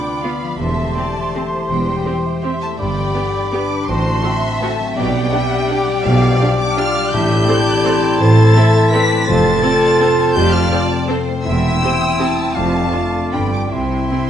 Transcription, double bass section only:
0.59 E1
1.70 E1
2.80 G1
3.89 A1
4.98 B1
6.05 B1
7.13 A1
8.20 A1
9.29 F1
10.36 F1
11.46 E1
12.57 F1
13.33 G1
13.73 C2

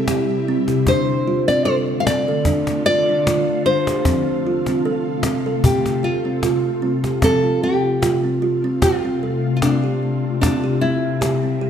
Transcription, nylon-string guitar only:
0.88 C5
1.48 D5
1.65 C5
2.00 F5
2.07 D5
2.86 D5
3.66 C5
5.65 G4
6.04 F4
7.24 A4
7.63 G4
8.47 F4
8.82 F4
9.57 F4
9.62 D4
10.41 D4
10.81 E4

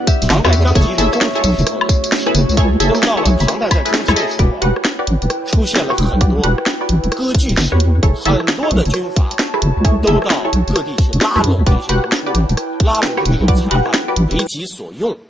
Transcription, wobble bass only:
0.21 D1
0.30 G1
0.44 E2
0.75 F#1
0.98 F#1
1.43 B1
1.58 F#1
2.34 F#1
2.49 C#2
2.80 F#1
3.25 B1
3.40 F#1
4.08 C#2
4.39 E1
4.62 E1
5.07 A1
5.22 E1
5.98 E1
6.12 B1
6.43 E1
6.89 A1
7.03 E1
7.49 D1
7.57 G1
7.72 E2
8.03 F#1
8.25 F#1
8.71 B1
8.86 F#1
9.62 F#1
9.77 C#2
10.07 F#1
10.53 B1
10.67 F#1
11.13 E1
11.35 C#2
11.44 F#2
11.58 C#2
11.66 E1
11.89 E1
12.34 A1
12.49 E1
13.25 E1
13.40 B1
13.71 E1
14.16 A1
14.31 E1

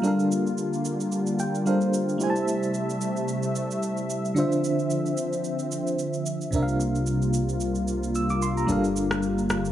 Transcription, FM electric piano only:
0.02 G3 D4 A4
0.06 A#4 F5
1.40 G5
1.66 G3 D4 A4 A#4 C5 F5
2.18 A3 E4 G4
2.22 C5 G#5
2.30 A5
4.34 D3 D4 F4
4.38 C5 E5
6.51 C3 C4 D4
6.55 A#4 E5
6.62 F5
8.16 E6
8.30 D6
8.42 C6
8.57 A#5
8.67 G3 D4 A4 A#4
8.72 F5

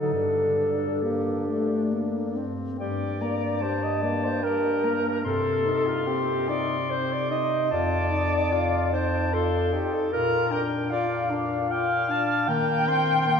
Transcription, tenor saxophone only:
Already playing: F#3
0.13 G3
1.02 A#3
1.47 A3
1.92 A#3
2.37 C4
2.79 G3
3.21 A#3
3.62 G3
4.03 A#3
4.43 G3
4.84 A#3
5.24 C4
5.65 D#4
6.07 C4
6.49 D#4
6.91 C4
7.31 D#4
7.71 F4
8.12 D#4
8.53 F4
8.93 D#4
9.33 F4
9.73 D#4
10.13 F4
10.51 D4
10.92 F4
11.30 D4
11.70 F4
12.09 D4
12.48 A#3
12.88 C4
13.27 A#3

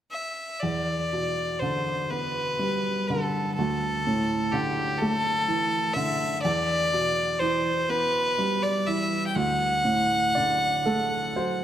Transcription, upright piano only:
0.63 E2
1.13 B2
1.62 D3
2.11 B3
2.59 G3
3.10 D3
3.58 D2
4.07 A2
4.53 D3
5.02 A3
5.48 E3
5.96 D3
6.45 E2
6.93 B2
7.41 E3
7.89 B3
8.38 G3
8.88 E3
9.36 D2
9.85 A2
10.35 D3 D5
10.86 A3 A4
11.36 F#3 C5

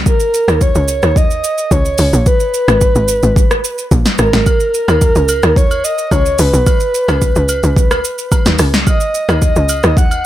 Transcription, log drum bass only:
0.48 D#2
0.75 C#2
1.03 D#2
1.71 C#2
1.99 C#2
2.13 A#1
2.68 G#1
2.95 G#1
3.23 G#1
3.91 A#1
4.19 G#1
4.33 G#1
4.88 D#2
5.16 C#2
5.43 D#2
6.11 C#2
6.39 C#2
6.53 B1
7.08 C#2
7.36 C#2
7.63 C#2
8.46 D#2
8.59 C#2
9.29 D#2
9.56 C#2
9.84 D#2

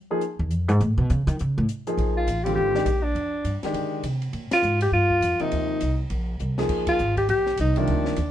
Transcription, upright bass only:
0.39 D#2
0.52 F2
0.68 G#2
0.81 A2
0.98 B2
1.10 C#3
1.27 D#3
1.41 C#3
1.58 A2
1.97 A#1
2.27 A1
2.57 G#1
2.86 A#1
3.15 F2
3.44 G2
3.63 muted upright bass stroke
3.73 D3
4.03 C3
4.33 A#2
4.51 muted upright bass stroke
4.63 G#2
4.92 G2
5.21 F2
5.40 muted upright bass stroke
5.52 D#2
5.82 C2
6.10 A#1
6.40 C2
6.69 A#1
7.00 G#1
7.29 A#1
7.59 C2
7.89 D2
8.17 D#2

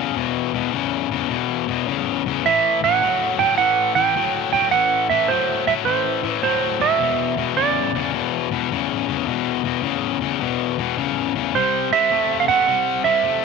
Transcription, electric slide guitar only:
2.46 E5
2.84 F#5
3.39 G5
3.58 F#5
3.95 G5
4.53 G5
4.71 F#5
5.10 E5
5.28 C5
5.67 E5
5.85 C5
6.28 B4
6.43 C5
6.81 E5
7.57 D5
11.55 C5
11.93 E5
12.40 F5
12.48 F#5
13.04 E5

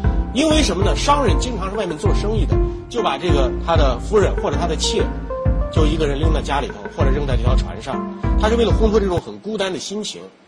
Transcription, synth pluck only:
0.04 A#3 C4 E4
0.51 A#3 C4 E4
0.81 A3 D#4 F4
1.28 A3 D#4 F4
2.05 A3 D#4 F4
2.52 A3 D#4 F4
2.98 A3 D#4 F4
3.29 A#3 C4 D4
3.75 A#3 C4 D4
4.53 A#3 C4 D4
4.99 A#3 C4 D4
5.45 A#3 C4 D4
5.76 G3 A3 F4
6.22 G3 A3 F4
7.00 G3 A3 F4
7.46 G3 A3 F4
7.93 G3 A3 F4
8.23 A#3 C4 E4
8.70 A#3 C4 E4

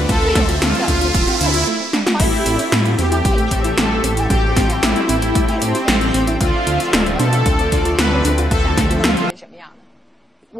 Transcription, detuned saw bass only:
0.09 D2
0.35 D2
0.62 D2
0.88 D2
1.14 D1
1.41 D2
2.20 A1
2.46 A1
2.72 A2
2.99 E2
3.25 A1
3.51 A1
3.78 A1
4.04 A1
4.30 A1
4.56 A1
4.83 A1
5.09 A1
5.35 A2
5.62 A2
5.88 A1
6.14 A1
6.41 D2
6.67 D2
6.93 D1
7.20 B2
7.46 D2
7.72 D2
7.99 D2
8.25 D2
8.51 D2
8.77 D2
9.04 D2

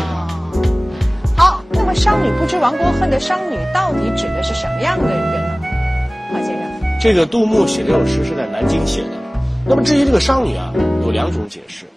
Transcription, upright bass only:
Already playing: E2
0.54 D#2
2.11 C2
2.83 F#1
3.56 B1
4.28 C#2
4.64 B1
5.00 E2
5.72 B1
6.69 muted upright bass stroke
6.81 C#2
7.54 C#2
7.89 C2
8.61 F#1
9.34 B1
10.07 C#2
10.43 B1
10.79 E2

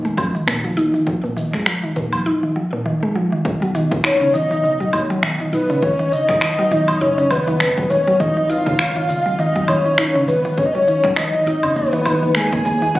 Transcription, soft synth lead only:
4.04 C#5
4.33 D#5
5.53 B4
5.83 C#5
6.12 D#5
7.01 C#5
7.31 B4
7.90 C#5
8.20 D#5
8.49 F5
9.39 D#5
9.68 C#5
10.27 B4
10.58 C#5
10.65 D#5
10.73 C#5
11.17 D#5
11.76 B4
12.36 G#5
12.96 F#5

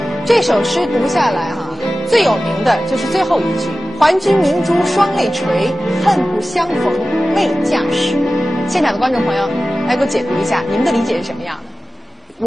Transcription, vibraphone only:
Already playing: D5
0.28 B4
1.80 C5
2.11 E5
2.41 D5
2.72 C5
4.26 C5
4.56 E5
4.87 D5
5.18 C5
6.70 B4
7.01 E5
7.30 D5
7.62 B4
9.15 B4
9.46 E5
9.77 D5
10.08 B4

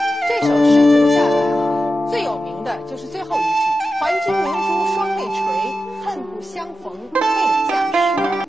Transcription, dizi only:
Already playing: G5
0.22 F5
0.46 D5
3.31 A5
3.80 G5
3.85 A5
3.92 G5
4.05 F5
4.30 G5
4.46 C6
4.55 A5
5.03 G5
5.19 C6
5.27 A5
7.21 A5
7.70 G5
7.94 F5
8.19 G5

